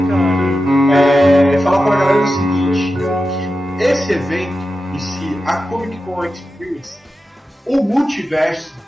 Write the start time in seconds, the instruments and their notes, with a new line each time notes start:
0.11 cello F#2, marimba C#4
0.39 marimba F#4
0.67 cello C#3, marimba C#4
0.94 marimba F#4
1.21 cello F#2, marimba C#4
1.50 marimba A4
1.78 cello C#3, marimba C#4
2.07 marimba F#4
2.36 cello F#2, marimba C#4
2.66 marimba A4
2.96 cello F#2, marimba F#4
3.00 marimba A4
3.04 marimba C#5 F#5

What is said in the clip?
Caramba. É, falar pra galera o seguinte, que esse evento, esse a Comic Con Experience, o multiverso